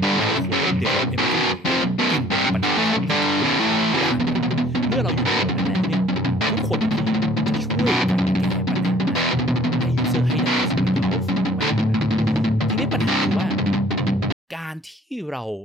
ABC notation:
X:1
M:4/4
L:1/16
Q:1/4=184
K:Bphr
V:1 name="Distorted electric guitar" clef=bass
[G,,D,G,]2 [A,,E,A,]2 [B,,,F,,]2 [F,,^C,F,]2 [B,,,F,,]2 [=C,,G,,=C,]2 [B,,,F,,]2 [B,,,F,,B,,]2 | [B,,,F,,B,,]2 z2 [^E,,C,^E,]2 [B,,,F,,]2 [B,,,F,,B,,]2 [B,,,F,,]2 [C,,G,,C,]2 [B,,,F,,]2 | [G,,D,G,]2 [A,,E,A,]2 [B,,,F,,]2 [G,,D,G,]4 [B,,,F,,B,,]2 [A,,E,A,]4 | [E,,B,,E,]2 [E,,B,,] [E,,B,,] [E,,B,,] [E,,B,,] [E,,B,,] [E,,B,,] [E,,B,,]2 [E,,B,,] [E,,B,,] [E,,B,,]2 [E,,B,,] [E,,B,,] |
[B,,,F,,B,,]2 [B,,,F,,] [B,,,F,,] [B,,,F,,] [B,,,F,,] [B,,,F,,] [B,,,F,,] [B,,,F,,]2 [B,,,F,,] [B,,,F,,] [B,,,F,,]2 [D,,A,,D,] [D,,A,,] | [D,,A,,]2 [D,,A,,] [D,,A,,] [D,,A,,] [D,,A,,] [D,,A,,] [D,,A,,] [D,,A,,]2 [D,,A,,] [D,,A,,] [D,,A,,]2 [D,,A,,] [D,,A,,] | [B,,,F,,B,,]2 [B,,,F,,] [B,,,F,,] [B,,,F,,] [B,,,F,,] [B,,,F,,] [B,,,F,,] [B,,,F,,]2 [B,,,F,,] [B,,,F,,] [B,,,F,,]2 [B,,,F,,] [B,,,F,,] | [E,,B,,E,]2 [E,,B,,] [E,,B,,] [E,,B,,] [E,,B,,] [E,,B,,] [E,,B,,] [E,,B,,]2 [E,,B,,] [E,,B,,] [E,,B,,]2 [E,,B,,] [E,,B,,] |
[B,,,F,,B,,]2 [B,,,F,,] [B,,,F,,] [B,,,F,,] [B,,,F,,] [B,,,F,,] [B,,,F,,] [B,,,F,,]2 [B,,,F,,] [B,,,F,,] [B,,,F,,]2 [D,,A,,D,] [D,,A,,] | [D,,A,,]2 [D,,A,,] [D,,A,,] [D,,A,,] [D,,A,,] [D,,A,,] [D,,A,,] [D,,A,,]2 [D,,A,,] [D,,A,,] [D,,A,,]2 [D,,A,,] [D,,A,,] | [C,,G,,C,]2 [C,,G,,] [C,,G,,] [C,,G,,] [C,,G,,] [C,,G,,] [C,,G,,] [C,,G,,]2 [C,,G,,] [C,,G,,] [C,,G,,]2 [C,,G,,] z |]